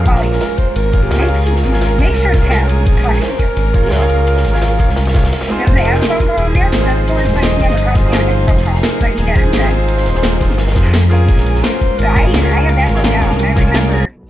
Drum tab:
RD |x---x---x---x---x---x-x-x---x-x-|x---x---x---x---x---x---x---x---|x---x---x---x---x---x-x-x---x-x-|x---x---x---x---x-x-x-x-x-x-x---|
HH |x---x---x---x---x---x---x---x---|x---x---x---x---x---x---x---x---|x---x---x---x---x---x---x---x---|x---x---x---x---x---x---x---x---|
SD |--o---o-o---------------o-------|--o-o-o-o---o-------o---o-------|--o---o-o---------------o-------|--o-o-o-o-----o-o-o-o-o-o-o-----|
BD |o-----------o-------o-----------|------------o-------o-----------|o-----------o-------o-----------|------------o-------o-----------|

RD |x---x---x---x---x---x-x-x---x-x-|x---x---x---x---x---x---x---x---|x---x---x---x---x---x-x-x---x-x-|x---x---x---x---x-xxx---x---x---|
HH |x---x---x---x---x---x---x---x---|x---x---x---x---x---x---x---x---|x---x---x---x---x---x---x---x---|x---x---x---x---x---x---x---x---|
SD |--o---o-o---------------o-------|--o-o-o-o---o-o-----o---o-------|--o---o-o---------------o-------|--o-o-o-o---o-o-o-ooo---o-------|
BD |o-----------o-------o-----------|------------o-------o-----------|o-----------o-------o-----------|------------o-------o-----------|

RD |x---x---x---x---x---x-x-x---x-x-|x---x---x---x---x---x---x---x---|
HH |x---x---x---x---x---x---x---x---|x---x---x---x---x---x---x---x---|
SD |--o---o-o---------------o-------|--o-o-o-o---o-o-----o---o-------|
BD |o-----------o-------o-----------|------------o-------o-----------|